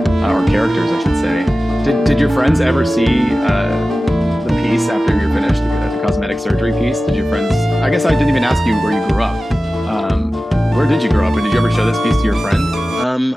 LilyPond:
<<
  \new Staff \with { instrumentName = "Violin" } { \time 5/8 \key d \minor \tempo 4 = 149 e'8 a'8 bes'8 bes'4 | a'8 a'8 f'4 g'8 | e'8 a'8 a'8 cis''4 | a'8 a'8 f'4 g'16. g'32 |
e'8 r8 bes'8 bes'4 | a'8 a'8 a'4. | r4 cis''4. | d''8 e''8 f''8 r4 |
a''8. bes''8. a''8 g''8~ | g''8. f''16 e''4 r8 | r4 g''8 a''8 bes''8 | a''8 cis'''4 d'''8 cis'''8~ |
cis'''8 d'''8 e'''8 d'''32 cis'''32 d'''16 cis'''8 | }
  \new Staff \with { instrumentName = "Clarinet" } { \time 5/8 \key d \minor a8 cis'8 d'8 e'4 | d'8 cis'8 a4 bes8 | a8 cis'8 d'8 e'4 | d'8 cis'8 a4 bes16. bes32 |
a8 r8 d'8 e'4 | d'8 cis'8 d'4. | r2 r8 | r2 r8 |
r2 r8 | r2 r8 | r2 r8 | r2 r8 |
r2 r8 | }
  \new Staff \with { instrumentName = "Hammered dulcimer" } { \time 5/8 \key d \minor r8 <e g bes e'>8 r8 <e g bes e'>8 <e g bes e'>8 | r8 <d f a d'>8 r8 <d f a d'>8 <d f a d'>8 | r8 <cis e a cis'>8 r8 <cis e a cis'>8 <cis e a cis'>8 | r8 <d f a d'>8 r8 <d f a d'>8 <d f a d'>8 |
r8 <e g bes e'>8 r8 <e g bes e'>8 <e g bes e'>8 | r8 <d f a d'>8 r8 <d f a d'>8 <d f a d'>8 | r8 <d f a d'>8 r8 <d f a d'>8 <d f a d'>8 | r8 <d f a d'>8 r8 <d f a d'>8 <d f a d'>8 |
r8 <e a cis' e'>8 r8 <e a cis' e'>8 <e a cis' e'>8 | r8 <e a cis' e'>8 r8 <e a cis' e'>8 <e a cis' e'>8 | r8 <f a d' f'>8 r8 <f a d' f'>8 <f a d' f'>8 | r8 <f a d' f'>8 r8 <f a d' f'>8 <f a d' f'>8 |
r8 <e a cis' e'>8 r8 <e a cis' e'>8 <e a cis' e'>8 | }
  \new Staff \with { instrumentName = "Upright bass" } { \clef bass \time 5/8 \key d \minor e,4 bes,4. | d,4 a,,4. | a,,4 e,4. | d,4 a,,4. |
e,4 bes,4. | d,4 a,,4. | d,4 a,,4. | d,4 a,,4. |
a,,4 e,4. | a,,4 e,4. | d,4 a,,4. | d,4 a,,4. |
a,,4 e,4. | }
  \new DrumStaff \with { instrumentName = "Drums" } \drummode { \time 5/8 bd16 sn16 sn16 sn16 bd8 sn8 sn8 | bd16 sn16 sn16 sn16 bd16 sn16 sn16 sn8. | bd16 sn8 sn16 bd8 sn8 sn8 | bd16 sn16 sn16 sn16 bd8 sn8 sn8 |
bd16 sn16 sn16 sn16 bd8 sn8 sn8 | bd16 sn16 sn16 sn16 bd16 sn16 sn16 sn16 sn8 | bd8 sn8 bd8 sn8 sn8 | bd8 sn8 bd8 sn8 sn16 sn16 |
bd8 sn8 bd4 sn16 sn16 | bd16 sn16 sn16 sn16 bd16 sn16 sn16 sn16 sn8 | bd8 sn8 bd8 sn8 sn16 sn16 | bd8 sn8 bd8 sn8 sn16 sn16 |
bd8 sn8 bd8 sn8 sn8 | }
>>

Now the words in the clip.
uh, or characters, I should say. Did did your friends ever see uh, the piece after you're finished, the, the, cosmetic surgery piece? Did your friends? I guess I didn't even ask you where you grew up. Um, where did you grow up, and did you ever show this piece to your friends? Um,